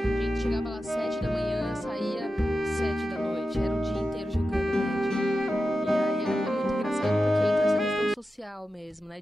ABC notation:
X:1
M:3/4
L:1/8
Q:1/4=154
K:Eb
V:1 name="Tenor saxophone"
G3 z E2 | E2 D C2 G- | G4 E2 | E4 z G- |
G4 E2 | E2 D C2 D | E4 A2 |]
V:2 name="Nylon-string guitar"
[B,,E,B,EG]2 [E,B,EG] [B,EG] [E,B,EG] [B,EG] | [B,,F,A,F]2 [F,A,DF] [A,DF] [F,A,DF] [A,DF] | [E,B,EG]2 [E,B,EG]2 [E,B,EG] [B,EG] | [E,B,EG]2 [E,B,EG]2 [E,B,EG] [B,EG] |
[E,G,B,CG]2 [G,B,CG]2 [G,B,CG] [B,CG] | [E,G,B,CG]2 [G,B,CG] [B,CG] [G,B,CG] [B,CG] | [A,,E,A,CEA]2 [A,CEA] [A,CEA] [A,CEA] [A,CEA] |]
V:3 name="Upright bass" clef=bass
B,,,4 z2 | B,,,4 z2 | E,,4 z2 | B,,,4 F,, E,, |
z6 | z6 | z6 |]